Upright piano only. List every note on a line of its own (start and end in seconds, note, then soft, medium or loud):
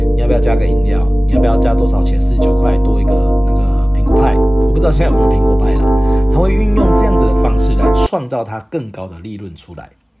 0.00 0.30 A#3 medium
0.00 0.33 D4 medium
0.00 0.36 F4 medium
0.00 0.38 A4 medium
0.30 1.31 A#3 medium
0.30 1.33 D4 medium
0.36 1.34 F4 medium
0.36 1.35 A4 medium
1.33 2.33 C4 medium
1.33 2.35 D#4 medium
1.37 2.36 F4 medium
1.37 2.37 A#4 medium
2.38 3.03 C4 medium
2.38 3.03 D#4 medium
2.38 3.04 F4 medium
2.38 3.05 A#4 medium
3.04 4.04 C4 medium
3.04 4.06 D#4 medium
3.09 4.07 F4 medium
3.09 4.08 A#4 medium
4.06 5.06 C4 medium
4.06 5.07 E4 medium
4.11 5.09 G4 medium
4.11 5.10 A4 loud
5.10 5.74 C4 medium
5.10 5.76 E4 medium
5.10 5.77 G4 medium
5.10 5.77 A4 medium
5.76 6.76 C4 medium
5.76 6.78 E4 medium
5.81 6.79 G4 medium
5.81 6.80 A4 medium
6.77 7.78 C4 medium
6.77 7.80 E4 medium
6.83 7.81 F4 medium
6.83 7.82 A4 medium
7.82 8.06 C4 medium
7.82 8.06 E4 medium
7.82 8.06 F4 medium
7.86 8.06 A4 medium